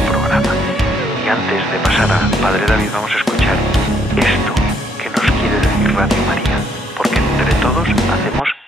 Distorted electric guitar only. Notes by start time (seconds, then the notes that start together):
0.08 C#2 G#2
0.32 C#2 G#2
0.43 F#2 C#3 F#3
0.67 muted distorted electric guitar stroke
0.79 C#2 G#2
0.91 F#2 C#3 F#3
1.15 E2 B2 E3
1.38 F#2 C#3 F#3
1.62 E2 B2 E3
1.86 C#2 G#2
1.98 C#2 G#2
2.21 C#2 G#2
2.32 F#2 C#3 F#3
2.57 muted distorted electric guitar stroke
2.68 C#2 G#2
3.39 C#2 G#2 C#3
3.74 C#2 G#2
3.87 C#2 G#2
4.10 C#2 G#2
4.21 F#2 C#3 F#3
4.45 muted distorted electric guitar stroke
4.56 C#2 G#2
5.27 C#2 G#2 C#3
5.63 C#2 G#2
5.75 C#2 G#2
5.98 C#2 G#2
6.10 F#2 C#3 F#3
6.33 muted distorted electric guitar stroke
6.44 C#2 G#2
7.16 C#2 G#2 C#3
7.52 C#2 G#2
7.64 C#2 G#2
7.87 C#2 G#2
7.99 F#2 C#3 F#3
8.22 muted distorted electric guitar stroke
8.34 C#2 G#2